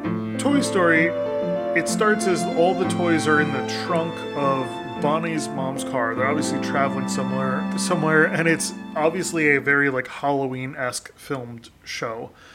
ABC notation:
X:1
M:3/4
L:1/8
Q:1/4=55
K:Am
V:1 name="Violin"
z d3 f2 | g2 a3 z | a6 |]
V:2 name="Upright piano"
(3A,, C A (3B A F (3A, F C | (3A,, A, A (3B A F (3A, F C | [A,,A,CEGe]6 |]
V:3 name="Cello" clef=bass
F, F, F, F, F, F, | F, F, F, F, F, F, | G,6 |]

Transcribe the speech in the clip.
Toy Story, it starts as all the toys are in the trunk of Bonnie's mom's car. They're obviously traveling somewhere, somewhere, and it's obviously a very like Halloween esque filmed show